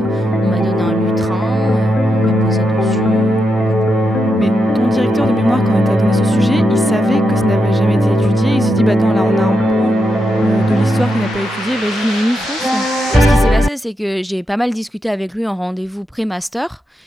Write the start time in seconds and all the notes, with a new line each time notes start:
0.05 A2 G3 A3 E4 A4 C5
0.33 E4
0.61 G4
0.88 A3
1.42 E4
1.69 A3
1.97 C4
2.24 A3
2.51 E4
2.78 G4
3.05 A3
3.60 E4
3.88 A3
4.15 C4
4.41 A2 G3 D4 G4 B4
4.69 D4
4.96 G4
5.23 G3
5.78 D4
6.06 G3
6.33 B3
6.60 G3
6.87 D4
7.15 G4
7.42 G3
7.96 D4
8.24 G3
8.51 B3
8.78 A2 G3 A3 E4 A4 C5, riser
9.05 E4
9.32 G4
9.60 A3
10.15 E4
10.42 A3
10.70 C4
12.60 C4
13.14 A1 G3 D4 G4 B4 G5, taiko, impact
13.42 A1 G4 B4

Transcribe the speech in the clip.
Euh, On m'a donné un lutrin, euh, on me l'a posé dessus, voilà. Mais ton directeur de mémoire, quand il t'a donné ce sujet, il savait que ça n'avait jamais été étudié. Il se dit, bah attends, là, on a un pan euh, de l'histoire qui n'a pas été étudié. Vas-y, Noémie, fonce. Ce qui s'est passé, c'est que j'ai pas mal discuté avec lui en rendez-vous pré-master